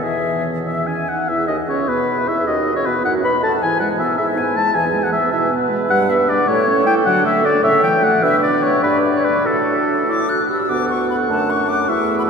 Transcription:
0.03 1.08 E2 soft
0.03 1.06 E3 soft
0.03 0.61 B3 soft
0.03 0.49 G#4 soft
0.03 0.43 E5 medium
0.66 0.86 B3 soft
0.66 0.88 E5 soft
0.66 0.86 E5 soft
0.87 0.96 C#4 soft
0.87 1.10 G#5 soft
1.08 1.28 D#4 soft
1.08 1.30 F#5 soft
1.28 1.47 E2 soft
1.28 1.50 E4 medium
1.28 2.43 G#4 soft
1.28 1.50 E5 medium
1.28 1.47 E5 medium
1.48 1.57 D#2 soft
1.48 1.68 D#4 soft
1.48 1.57 D#5 soft
1.48 1.69 D#5 soft
1.68 1.90 C#2 soft
1.68 1.90 C#4 soft
1.68 1.88 C#5 soft
1.68 1.90 C#5 medium
1.88 2.29 B2 soft
1.88 2.29 B3 soft
1.88 2.30 B4 medium
1.88 2.27 B4 soft
2.28 2.48 E2 soft
2.28 2.47 E4 medium
2.28 2.47 E5 soft
2.28 2.46 E5 medium
2.47 2.76 D#2 medium
2.47 2.75 D#4 soft
2.47 3.06 F#4 soft
2.47 2.75 D#5 medium
2.47 2.78 D#5 medium
2.76 2.86 C#2 soft
2.76 2.88 C#4 soft
2.76 2.87 C#5 soft
2.76 2.86 C#5 soft
2.86 2.95 B2 soft
2.86 3.07 B3 soft
2.86 3.04 B4 medium
2.86 2.93 B4 soft
3.05 3.26 F#2 medium
3.05 3.62 D#4 soft
3.05 3.24 F#4 medium
3.05 3.13 F#5 medium
3.05 3.11 F#5 medium
3.24 3.45 B2 medium
3.24 3.33 B4 medium
3.24 3.43 B5 medium
3.24 3.31 B5 soft
3.43 3.61 A2 medium
3.43 3.51 A4 medium
3.43 3.64 A5 medium
3.43 3.52 A5 medium
3.62 4.09 G#2 soft
3.62 3.82 E3 soft
3.62 4.77 E4 medium
3.62 3.82 G#5 medium
3.62 3.80 G#5 medium
3.80 4.01 G#3 soft
3.80 3.89 F#5 medium
3.80 3.99 F#5 medium
3.99 4.19 B3 soft
3.99 4.17 E5 medium
3.99 4.06 E5 soft
4.18 4.65 G#2 medium
4.18 4.39 E4 soft
4.18 4.26 E5 medium
4.18 4.39 E5 medium
4.37 4.58 B3 soft
4.37 4.58 G#5 medium
4.37 4.56 G#5 medium
4.56 4.74 G#3 soft
4.56 4.76 A5 medium
4.56 4.74 A5 medium
4.75 5.22 E2 medium
4.75 4.95 E3 soft
4.75 5.31 G#4 medium
4.75 5.05 G#5 medium
4.75 5.03 G#5 medium
4.94 5.14 G#3 soft
5.03 5.12 F#5 medium
5.03 5.08 F#5 medium
5.12 5.34 B3 soft
5.12 5.31 E5 medium
5.12 5.32 E5 soft
5.31 5.80 B2 medium
5.31 5.52 E4 soft
5.31 6.46 B4 medium
5.31 5.50 E5 medium
5.31 5.38 E5 medium
5.51 5.71 B3 medium
5.70 5.89 G#3 soft
5.89 6.38 G2 medium
5.89 6.11 G3 medium
5.89 6.11 F#5 medium
5.89 5.99 F#5 medium
6.09 6.30 B3 soft
6.09 6.31 E5 medium
6.09 6.30 E5 medium
6.28 6.47 D4 medium
6.28 6.47 D5 medium
6.28 6.50 D5 medium
6.48 6.96 A2 medium
6.48 6.69 A3 medium
6.48 7.65 A4 medium
6.48 6.85 C#5 medium
6.48 6.86 C#5 medium
6.67 6.88 C#4 medium
6.86 7.05 E4 soft
6.86 6.92 G5 medium
6.86 6.95 G5 medium
7.06 7.54 D3 medium
7.06 7.26 F#3 medium
7.06 7.24 F#5 medium
7.06 7.25 F#5 medium
7.25 7.46 A3 medium
7.25 7.44 E5 medium
7.25 7.47 E5 medium
7.44 7.63 D4 medium
7.44 7.65 D5 medium
7.44 7.63 D5 medium
7.63 8.13 A2 medium
7.63 7.84 C#3 soft
7.63 8.02 C#5 medium
7.63 7.82 E5 medium
7.63 7.83 E5 medium
7.83 8.04 E3 medium
7.83 7.89 G5 medium
7.83 8.05 G5 medium
8.03 8.21 A3 medium
8.03 8.22 F#5 medium
8.03 8.25 F#5 medium
8.22 8.79 B2 medium
8.22 8.79 D4 medium
8.22 8.79 B4 medium
8.22 8.41 E5 medium
8.22 8.42 E5 medium
8.41 8.65 D5 medium
8.63 8.83 C#5 medium
8.63 8.84 C#5 medium
8.82 9.47 G2 medium
8.82 9.28 D4 soft
8.82 9.15 B4 medium
8.82 8.97 B4 medium
8.82 9.44 D5 medium
9.13 9.26 C#5 soft
9.13 9.26 C#5 medium
9.24 9.45 B4 soft
9.24 9.48 B4 medium
9.45 10.49 A2 soft
9.45 10.06 D4 soft
9.45 10.37 F#4 soft
9.45 9.80 A4 medium
9.45 10.50 A4 medium
10.07 10.27 E4 soft
10.07 10.31 D6 medium
10.28 10.38 F#4 soft
10.28 10.50 F#6 medium
10.49 10.69 G4 soft
10.49 10.71 E6 medium
10.69 11.26 D2 medium
10.69 11.31 B3 soft
10.69 11.31 F#4 soft
10.69 11.91 F#5 medium
10.69 10.89 D6 medium
10.90 11.09 C#6 medium
11.10 11.16 B5 medium
11.29 11.91 F#2 medium
11.29 11.88 A3 soft
11.29 11.90 D4 soft
11.29 11.52 A5 medium
11.50 11.70 C#6 medium
11.69 11.90 D6 medium
11.88 12.30 E2 medium
11.88 12.30 A3 medium
11.88 12.30 E4 medium
11.88 12.30 E5 medium
11.88 12.18 C#6 medium
12.19 12.23 B5 medium

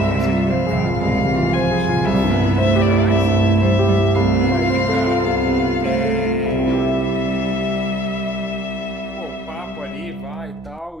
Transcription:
0.00 0.98 C2 soft
0.00 0.25 G#3 soft
0.00 0.52 E5 soft
0.14 0.43 C3 soft
0.23 0.51 G3 soft
0.33 0.60 F4 soft
0.49 1.03 F3 soft
0.49 0.77 C5 soft
0.49 1.01 F5 soft
0.67 0.94 G#4 soft
0.85 1.12 F4 soft
1.01 2.03 C2 soft
1.01 1.27 G#3 soft
1.01 1.55 F5 soft
1.20 1.47 C3 soft
1.28 1.56 E3 soft
1.37 1.65 F4 soft
1.53 2.08 F3 soft
1.53 1.82 C5 soft
1.53 2.06 G#5 soft
1.71 1.99 G#4 soft
1.89 2.06 F4 soft
2.05 3.06 C2 soft
2.05 2.34 G3 soft
2.05 2.57 E5 soft
2.24 2.51 G2 soft
2.33 2.61 B3 soft
2.41 2.68 E4 soft
2.57 3.61 A3 soft
2.57 2.85 C5 soft
2.57 2.83 E5 soft
2.76 3.03 G4 soft
2.82 3.08 D5 soft
2.91 3.19 E4 soft
3.08 4.11 C2 soft
3.08 3.60 E5 soft
3.26 3.54 G2 soft
3.44 3.72 E4 soft
3.61 3.70 G3 soft
3.61 3.90 C5 soft
3.61 4.16 E5 soft
3.79 4.07 G4 soft
3.88 3.96 G3 soft
3.98 4.15 E4 soft
4.14 5.23 C2 soft
4.14 4.40 A3 soft
4.14 5.84 F5 soft
4.33 4.62 C3 soft
4.40 4.48 B3 soft
4.52 4.81 F4 soft
4.68 5.26 C4 soft
4.68 5.00 C5 soft
4.89 5.19 A4 soft
5.07 5.37 F4 soft
5.24 6.41 C2 soft
5.24 5.84 B3 soft
5.46 5.77 C3 soft
5.66 5.97 F4 soft
5.84 6.21 A3 soft
5.84 6.17 C5 soft
5.84 6.22 F5 soft
6.05 6.37 A4 soft
6.25 6.45 F4 soft
6.44 9.93 C2 soft
6.44 9.92 G3 soft
6.44 9.93 E5 soft
6.52 10.00 C3 soft
6.59 10.07 C4 soft
6.66 10.14 E4 soft
6.73 10.21 G4 soft
6.80 10.28 E5 soft

